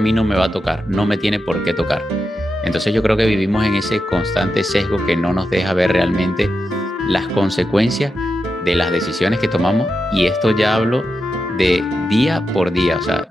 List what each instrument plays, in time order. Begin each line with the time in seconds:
Already playing: clarinet A4
0.06 upright bass D2
0.35 nylon-string guitar F3 A3 C4
0.64 upright bass A1
0.93 nylon-string guitar F3 A3 D4, clarinet G4
1.22 upright bass G1
1.51 nylon-string guitar G3 A#3 D4, clarinet A#4
1.80 upright bass D2, clarinet C5
2.10 nylon-string guitar G3 A#3 D4, clarinet D5
2.37 upright bass D2
2.67 nylon-string guitar F3 A3 D4
2.96 upright bass A1
3.24 nylon-string guitar F3 A3 D4
3.52 upright bass D2, clarinet F4
3.82 nylon-string guitar F3 A3 D4, clarinet A4
4.10 upright bass A1, clarinet A#4
4.39 nylon-string guitar F3 A3 D4, clarinet A4
4.68 upright bass D2, clarinet G4
4.98 nylon-string guitar F3 A3 D4, clarinet F4
5.27 upright bass B1
5.55 nylon-string guitar F3 A3 D4
5.85 upright bass C2, clarinet E4
6.12 nylon-string guitar G3 C4 E4, clarinet F4
6.40 upright bass G2, clarinet G4
6.69 nylon-string guitar G3 C4 E4, clarinet F4
6.98 upright bass C2, clarinet E4
7.28 nylon-string guitar G3 C4 E4, clarinet D4
7.57 upright bass A#1
7.86 nylon-string guitar G3 C4 E4
8.15 upright bass A1, clarinet E4
8.44 nylon-string guitar A3 C4 E4, clarinet A4
8.72 upright bass E2, clarinet A#4
9.01 nylon-string guitar A3 C4 E4, clarinet A4
9.30 upright bass A1, clarinet C5
9.58 nylon-string guitar A3 C4 E4, clarinet D5
9.88 upright bass G1, clarinet E5
10.16 nylon-string guitar A3 C4 D4, clarinet D5
10.46 upright bass F1, clarinet F4
10.74 nylon-string guitar A3 C4 F4, clarinet A4
10.90 clarinet G4
11.04 upright bass C2
11.21 clarinet F4
11.32 nylon-string guitar A3 C4 F4
11.49 clarinet E4
11.62 upright bass D2, clarinet D4
11.70 clarinet C4
11.77 clarinet D4
11.91 nylon-string guitar A3 D4 F4
12.19 upright bass A1
12.47 nylon-string guitar A3 D4 F4
12.76 upright bass D2, clarinet F4
13.04 nylon-string guitar A3 D4 F4, clarinet A4